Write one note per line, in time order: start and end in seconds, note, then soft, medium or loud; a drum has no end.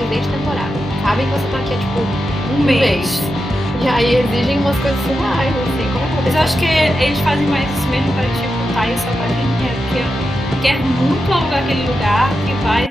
0.00 0.12 G1 medium
0.00 0.93 G2 medium
0.00 0.90 D3 medium
0.00 0.90 G3 loud
0.14 0.27 G1 medium
0.14 snare loud
0.14 crash medium
0.29 0.42 G1 medium
0.29 kick medium
0.29 crash medium
0.45 0.57 F2 medium
0.45 kick loud
0.45 crash medium
0.59 0.72 F1 medium
0.59 crash medium
0.74 0.88 G1 medium
0.74 snare loud
0.74 crash medium
0.90 1.03 G1 medium
0.90 1.07 G2 medium
0.90 1.06 D3 medium
0.90 1.10 G3 medium
0.90 kick medium
0.90 crash medium
1.05 1.18 G1 loud
1.05 2.15 G2 medium
1.05 2.13 D3 loud
1.05 kick medium
1.05 crash medium
1.10 2.12 G3 loud
1.21 1.33 G1 medium
1.21 crash medium
1.35 1.48 G1 medium
1.35 snare loud
1.35 crash medium
1.52 1.64 G1 medium
1.52 kick medium
1.52 crash medium
1.66 1.79 G1 loud
1.66 kick medium
1.66 crash medium
1.82 1.94 B1 loud
1.82 crash medium
1.97 2.10 G2 medium
1.97 snare loud
1.97 crash medium
2.13 2.25 G1 medium
2.13 2.27 G2 medium
2.13 2.28 D3 medium
2.13 2.30 G3 medium
2.13 kick medium
2.13 crash medium
2.27 2.41 G1 loud
2.27 3.34 G2 medium
2.27 3.35 D3 loud
2.27 3.33 G3 loud
2.27 kick medium
2.27 snare medium
2.43 2.55 G1 loud
2.43 snare medium
2.59 2.71 G1 medium
2.59 snare medium
2.74 2.87 G1 medium
2.74 snare medium
2.89 3.02 F2 medium
2.89 kick loud
2.89 snare medium
3.05 3.18 F1 loud
3.05 snare medium
3.21 3.33 G1 medium
3.21 snare medium
3.34 3.48 G1 medium
3.34 3.48 G2 medium
3.34 3.50 D3 medium
3.34 3.49 G3 medium
3.34 snare medium
3.49 3.63 G1 loud
3.49 3.65 G2 loud
3.49 3.65 D3 medium
3.49 3.64 G3 loud
3.49 kick loud
3.49 crash loud
3.49 crash medium
3.65 3.79 G1 loud
3.65 3.80 G2 medium
3.65 3.80 D3 medium
3.65 3.81 G3 loud
3.73 kick medium
3.81 3.94 G1 medium
3.81 3.95 G2 medium
3.81 3.95 D3 medium
3.81 3.94 G3 loud
3.81 snare loud
3.81 crash medium
3.95 4.09 C2 medium
3.95 4.10 G2 medium
3.95 4.11 D3 medium
3.95 4.11 G3 medium
3.95 kick medium
4.11 4.24 B1 loud
4.11 4.26 G2 medium
4.11 4.26 D3 loud
4.11 4.26 G3 medium
4.11 kick loud
4.11 crash medium
4.27 4.40 G1 medium
4.27 4.42 G2 medium
4.27 4.42 D3 medium
4.27 4.43 G3 medium
4.43 4.55 D2 medium
4.43 4.57 G2 medium
4.43 4.57 D3 medium
4.43 4.56 G3 loud
4.43 snare loud
4.43 crash medium
4.58 4.71 G1 medium
4.58 4.73 G2 medium
4.58 4.72 D3 medium
4.58 4.72 G3 medium
4.58 snare medium
4.72 4.86 C2 loud
4.72 5.02 C3 medium
4.72 5.02 G3 loud
4.72 5.03 C4 loud
4.72 kick loud
4.72 crash loud
4.89 5.02 C2 medium
4.89 crash medium
5.03 5.18 C2 medium
5.03 5.18 C3 medium
5.03 5.18 G3 medium
5.03 5.17 C4 loud
5.03 snare loud
5.03 crash medium
5.19 5.32 C2 medium
5.19 5.31 C3 medium
5.19 5.32 G3 medium
5.19 5.32 C4 loud
5.19 kick loud
5.19 crash medium
5.32 5.47 G1 loud
5.32 5.62 C3 loud
5.32 5.63 G3 loud
5.32 5.64 C4 loud
5.32 kick loud
5.32 crash medium
5.38 5.96 C4 medium
5.50 5.63 C2 medium
5.50 kick medium
5.50 crash medium
5.63 5.78 C2 loud
5.63 5.80 C3 medium
5.63 5.79 G3 medium
5.63 5.78 C4 loud
5.63 snare loud
5.63 crash medium
5.79 5.94 C2 medium
5.79 5.94 C3 medium
5.79 5.95 G3 medium
5.79 5.94 C4 medium
5.79 kick medium
5.79 crash medium
5.95 6.09 F1 medium
5.95 6.26 F2 loud
5.95 6.26 C3 loud
5.95 6.27 F3 loud
5.95 kick loud
5.95 crash medium
6.11 6.24 F1 loud
6.11 crash medium
6.26 6.39 F1 medium
6.26 6.40 F2 medium
6.26 6.40 C3 loud
6.26 6.39 F3 loud
6.26 snare loud
6.26 crash medium
6.40 6.54 F1 medium
6.40 6.55 F2 medium
6.40 6.56 C3 medium
6.40 6.57 F3 loud
6.40 kick loud
6.40 crash medium
6.56 6.70 F1 loud
6.56 6.86 F2 loud
6.56 6.87 C3 loud
6.56 6.86 F3 loud
6.56 kick loud
6.56 crash loud
6.72 6.85 F1 loud
6.72 kick loud
6.72 crash medium
6.87 7.00 F1 loud
6.87 7.01 F2 loud
6.87 7.02 C3 medium
6.87 7.02 F3 loud
6.87 snare loud
6.87 crash medium
7.01 7.15 G1 medium
7.01 7.18 G2 medium
7.01 7.17 D3 medium
7.01 7.16 G3 medium
7.01 kick loud
7.01 crash loud
7.17 7.31 G1 loud
7.17 7.48 G2 medium
7.17 7.48 D3 loud
7.17 7.47 G3 loud
7.17 crash loud
7.32 7.46 G1 medium
7.32 crash medium
7.47 7.61 G1 medium
7.47 7.62 G2 medium
7.47 7.62 D3 medium
7.47 7.62 G3 loud
7.47 snare loud
7.47 crash medium
7.62 7.76 G1 loud
7.62 7.78 G2 medium
7.62 7.77 D3 loud
7.62 7.77 G3 loud
7.62 kick medium
7.62 crash medium
7.77 7.91 D2 medium
7.77 8.07 G2 medium
7.77 8.06 D3 loud
7.77 8.06 G3 loud
7.77 kick loud
7.77 crash loud
7.92 8.06 G1 medium
7.92 kick medium
7.92 crash medium
8.07 8.21 G1 loud
8.07 8.23 G2 medium
8.07 8.21 D3 medium
8.07 8.22 G3 loud
8.07 snare loud
8.07 crash medium
8.22 8.36 A#1 loud
8.22 8.37 A#2 loud
8.22 8.36 F3 loud
8.22 8.35 A#3 loud
8.22 kick loud
8.22 crash medium
8.36 8.52 A#1 loud
8.36 8.67 A#2 medium
8.36 8.66 F3 loud
8.36 8.65 A#3 loud
8.36 crash medium
8.53 8.67 A#1 loud
8.53 crash medium
8.67 8.82 A#1 medium
8.67 8.80 A#2 medium
8.67 8.80 F3 medium
8.67 8.81 A#3 loud
8.67 snare loud
8.67 crash medium
8.81 8.97 A#1 medium
8.81 8.97 A#2 medium
8.81 8.97 F3 medium
8.81 8.96 A#3 medium
8.81 kick medium
8.81 crash medium
8.86 9.45 A#2 medium
8.97 9.12 A#1 medium
8.97 9.28 A#2 medium
8.97 9.27 F3 medium
8.97 9.27 A#3 loud
8.97 kick loud
8.97 crash medium
9.13 9.27 A#1 loud
9.13 kick loud
9.13 crash medium
9.28 9.42 A#1 loud
9.28 9.42 A#2 medium
9.28 9.43 F3 medium
9.28 9.43 A#3 loud
9.28 snare loud
9.28 crash medium
9.43 9.58 A#1 loud
9.43 9.58 A#2 medium
9.43 9.58 F3 medium
9.43 9.59 A#3 loud
9.43 kick medium
9.43 crash medium
9.59 9.73 C2 loud
9.59 9.88 C3 loud
9.59 9.89 G3 loud
9.59 9.89 C4 loud
9.59 kick loud
9.59 crash loud
9.75 9.88 C2 loud
9.75 crash medium
9.89 10.04 C2 medium
9.89 10.04 C3 medium
9.89 10.04 G3 loud
9.89 10.03 C4 loud
9.89 snare loud
9.89 crash medium
10.04 10.19 C2 loud
10.04 10.18 C3 medium
10.04 10.18 G3 medium
10.04 10.19 C4 loud
10.04 kick medium
10.04 crash medium
10.19 10.34 G1 loud
10.19 10.49 C3 medium
10.19 10.50 G3 loud
10.19 10.51 C4 loud
10.19 kick medium
10.19 crash medium
10.36 10.49 C2 medium
10.36 kick medium
10.36 crash medium
10.51 10.64 C2 loud
10.51 10.66 C3 medium
10.51 10.66 G3 medium
10.51 10.65 C4 loud
10.51 snare loud
10.51 crash medium
10.66 10.80 G2 medium
10.66 10.81 C3 medium
10.66 10.81 G3 medium
10.66 10.81 C4 medium
10.66 kick medium
10.66 crash medium
10.81 10.94 F1 loud
10.81 11.10 F2 loud
10.81 11.11 C3 medium
10.81 11.12 F3 loud
10.81 kick loud
10.81 crash medium
10.96 11.09 F1 loud
10.96 crash medium
11.10 11.25 F1 medium
11.10 11.26 F2 medium
11.10 11.26 C3 loud
11.10 11.25 F3 loud
11.10 snare loud
11.10 crash medium
11.26 11.40 F1 loud
11.26 11.40 F2 medium
11.26 11.41 C3 medium
11.26 11.41 F3 loud
11.26 kick loud
11.26 crash medium
11.41 11.54 F1 loud
11.41 11.70 F2 loud
11.41 11.71 C3 loud
11.41 11.71 F3 loud
11.41 kick loud
11.41 crash medium
11.56 11.69 F1 medium
11.56 kick loud
11.56 crash medium
11.70 11.85 F1 loud
11.70 11.86 F2 medium
11.70 11.86 C3 loud
11.70 11.87 F3 loud
11.70 snare loud
11.70 crash medium
11.86 12.00 G1 medium
11.86 12.01 G2 medium
11.86 12.00 D3 loud
11.86 12.00 G3 loud
11.86 kick loud
11.86 crash medium
12.01 12.16 G1 loud
12.01 12.32 G2 loud
12.01 12.32 D3 loud
12.01 12.32 G3 loud
12.01 crash loud
12.16 12.30 G1 medium
12.16 crash medium
12.30 12.46 G1 medium
12.30 12.46 G2 medium
12.30 12.47 D3 medium
12.30 12.49 G3 loud
12.30 snare loud
12.30 crash loud
12.46 12.60 G1 medium
12.46 12.62 G2 medium
12.46 12.61 D3 medium
12.46 12.61 G3 medium
12.46 kick medium
12.46 crash medium
12.61 12.75 D2 loud
12.61 12.86 G2 medium
12.61 12.86 D3 loud
12.61 12.86 G3 loud
12.61 kick loud
12.61 crash loud
12.77 12.86 G1 loud
12.77 kick medium
12.77 crash medium